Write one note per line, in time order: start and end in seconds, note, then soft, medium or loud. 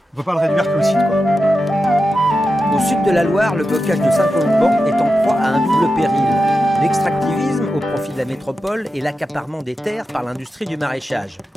0.35 0.49 E5 medium
0.48 1.41 G2 medium
0.48 0.64 D5 medium
0.65 1.26 D3 soft
0.65 0.80 D5 medium
0.79 1.10 G3 medium
0.79 0.93 E5 medium
0.93 1.85 B3 medium
0.93 1.09 F5 medium
1.10 1.30 G3 medium
1.10 1.23 D5 medium
1.24 1.57 D3 soft
1.24 1.38 F5 medium
1.38 2.37 G2 medium
1.38 1.56 E5 medium
1.55 2.16 D3 medium
1.55 1.71 D5 medium
1.69 2.02 G3 medium
1.69 1.85 G5 medium
1.84 2.78 B3 soft
1.84 2.00 F5 medium
1.99 2.22 G3 soft
1.99 2.14 G5 medium
2.15 2.48 D3 soft
2.15 2.32 B5 medium
2.31 3.29 D2 medium
2.31 2.48 A5 medium
2.47 3.08 D3 soft
2.47 2.63 G5 medium
2.62 2.94 G3 medium
2.62 2.80 A5 medium
2.78 3.68 B3 medium
2.78 3.13 G5 medium
2.95 3.13 G3 soft
3.10 3.39 D3 soft
3.24 4.20 G2 medium
3.40 3.98 D3 medium
3.54 3.84 G3 soft
3.69 4.36 B3 medium
3.85 4.05 G3 soft
3.99 4.20 D3 medium
3.99 4.18 E5 medium
4.14 5.04 F2 medium
4.14 4.32 D5 loud
4.30 4.90 C3 soft
4.30 4.49 D5 medium
4.45 4.77 A3 medium
4.45 4.62 E5 medium
4.59 5.52 C4 medium
4.59 4.80 F5 medium
4.77 5.37 A3 soft
4.77 4.94 D5 medium
4.92 5.22 C3 soft
4.92 5.09 F5 medium
5.05 6.03 F2 medium
5.05 5.26 E5 medium
5.23 5.83 C3 soft
5.23 5.40 F5 medium
5.37 5.69 A3 soft
5.37 5.52 G5 medium
5.52 6.35 C4 soft
5.52 5.67 A5 medium
5.68 9.03 A3 soft
5.68 5.84 B5 medium
5.82 6.03 C3 soft
5.82 5.99 A5 medium
5.97 6.89 G2 medium
5.97 7.52 G5 loud
6.15 6.74 D3 soft
6.29 6.43 B3 medium
6.43 6.60 D4 medium
6.60 6.75 B3 soft
6.75 7.06 D3 soft
6.90 7.80 G2 medium
7.07 7.66 D3 soft
7.22 7.35 B3 soft
7.36 7.52 D4 medium
7.53 7.67 B3 soft
7.67 7.80 D3 soft
7.81 7.97 G2 soft
7.81 7.97 D3 soft
7.81 7.97 D4 soft
7.81 7.97 G4 soft
7.81 7.97 B4 soft
7.81 7.98 G5 soft